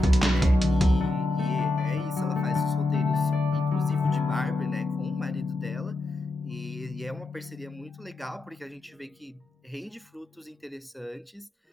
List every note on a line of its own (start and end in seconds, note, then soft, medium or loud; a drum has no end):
0.00 0.41 B1 loud
0.00 0.41 B2 loud
0.00 0.67 F#3 medium
0.00 1.04 A3 medium
0.00 3.14 B3 medium
0.00 0.23 C#4 loud
0.00 kick loud
0.00 closed hi-hat soft
0.00 downlifter medium
0.13 closed hi-hat medium
0.22 1.06 C#4 loud
0.22 snare loud
0.22 clap medium
0.22 closed hi-hat medium
0.42 0.79 B1 loud
0.42 0.67 B2 medium
0.42 kick loud
0.42 closed hi-hat medium
0.62 0.99 D3 medium
0.62 closed hi-hat medium
0.81 0.99 B1 loud
0.81 1.05 F#3 medium
0.81 kick medium
0.81 closed hi-hat medium
1.00 1.96 D3 loud
1.39 2.35 A3 medium
1.58 3.13 D4 medium
1.78 3.32 D5 medium
1.97 2.54 D3 medium
2.16 2.60 F#3 medium
2.36 2.93 A3 medium
2.55 3.51 D3 loud
2.94 3.90 A3 medium
3.13 4.22 D4 medium
3.32 4.22 D5 loud
3.52 4.03 D3 medium
3.71 4.07 F#3 medium
3.91 7.23 A3 medium
4.04 8.63 D3 medium
4.04 8.65 F#3 medium
4.12 8.67 B3 medium
4.16 8.69 C#4 medium